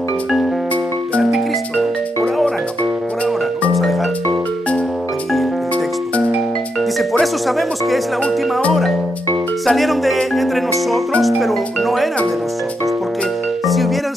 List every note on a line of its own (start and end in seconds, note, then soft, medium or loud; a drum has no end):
0.00 0.20 F2 medium
0.08 0.71 G4 medium
0.19 shaker soft
0.29 0.46 F2 medium
0.29 0.71 C4 medium
0.50 1.00 F3 medium
0.71 0.91 F4 medium
0.71 shaker medium
0.92 1.33 F4 medium
1.12 1.62 A#2 medium
1.12 1.55 A#3 medium
1.12 shaker medium
1.33 1.96 G5 medium
1.54 2.17 E5 medium
1.54 shaker soft
1.64 shaker soft
1.74 1.91 A#2 medium
1.74 2.16 A#4 medium
1.74 shaker soft
1.95 2.58 D5 medium
1.95 shaker soft
2.05 shaker soft
2.16 2.33 A#2 medium
2.16 2.58 F4 medium
2.27 shaker soft
2.37 2.70 A#2 medium
2.47 shaker soft
2.58 3.21 C5 medium
2.67 shaker soft
2.78 2.96 A#2 medium
2.78 3.21 F4 medium
2.78 shaker soft
3.00 3.50 A#2 medium
3.09 shaker soft
3.20 3.40 A#4 medium
3.20 shaker medium
3.41 3.83 A#4 medium
3.62 4.12 F2 medium
3.62 4.04 F3 medium
3.62 shaker medium
3.73 shaker soft
3.84 4.46 D5 medium
4.04 4.67 A#4 medium
4.15 shaker soft
4.25 4.42 F2 medium
4.25 4.67 F4 medium
4.46 5.08 A4 medium
4.46 shaker soft
4.66 4.84 F2 medium
4.66 5.08 C4 medium
4.66 shaker medium
4.78 shaker soft
4.87 5.21 F2 medium
5.09 5.71 G4 medium
5.19 shaker soft
5.30 5.46 F2 medium
5.30 5.71 C4 medium
5.51 6.00 F3 medium
5.71 5.91 F4 medium
5.71 shaker medium
5.93 6.34 F4 medium
6.13 6.63 A#2 medium
6.13 6.55 A#3 medium
6.13 shaker medium
6.24 shaker soft
6.34 6.97 G5 medium
6.55 7.18 E5 medium
6.65 shaker soft
6.76 6.92 A#2 medium
6.76 7.17 A#4 medium
6.96 7.59 D5 medium
6.96 shaker soft
7.17 7.34 A#2 medium
7.17 7.59 F4 medium
7.17 shaker medium
7.29 shaker soft
7.39 7.72 A#2 medium
7.59 8.22 C5 medium
7.70 shaker soft
7.80 7.96 A#2 medium
7.80 8.22 F4 medium
8.01 8.51 A#2 medium
8.22 8.42 A#4 medium
8.22 shaker medium
8.43 8.85 A#4 medium
8.63 9.13 F2 medium
8.63 9.06 F3 medium
8.63 shaker medium
8.75 shaker soft
8.86 9.47 D5 medium
9.16 shaker soft
9.27 9.43 F2 medium
9.27 9.68 F4 medium
9.47 10.10 A4 medium
9.47 shaker soft
9.67 9.84 F2 medium
9.67 10.10 C4 medium
9.67 shaker medium
9.78 shaker soft
9.88 10.21 F2 medium
10.10 10.72 G4 medium
10.20 shaker soft
10.31 10.47 F2 medium
10.31 10.72 C4 medium
10.51 11.01 F3 medium
10.72 10.92 F4 medium
10.72 shaker medium
10.93 11.35 F4 medium
11.14 11.64 A#2 medium
11.14 11.55 A#3 medium
11.14 shaker medium
11.34 11.97 G5 medium
11.34 shaker soft
11.56 12.18 E5 medium
11.65 shaker soft
11.76 11.93 A#2 medium
11.76 12.18 A#4 medium
11.97 12.59 D5 medium
12.17 12.34 A#2 medium
12.17 12.60 F4 medium
12.17 shaker medium
12.28 shaker soft
12.38 12.72 A#2 medium
12.49 shaker soft
12.59 13.22 C5 medium
12.69 shaker soft
12.80 12.97 A#2 medium
12.80 13.22 F4 medium
13.02 13.51 A#2 medium
13.21 13.42 A#4 medium
13.21 shaker medium
13.43 13.85 A#4 medium
13.64 13.99 F2 loud
13.64 13.99 F3 medium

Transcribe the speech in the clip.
tema de, del anticristo, ¿no? Por ahora no, por ahora no. Vamos a dejar ah, allí el texto. Dice, por eso sabemos que es la última hora. Salieron de entre nosotros, pero no eran de nosotros, porque si hubieran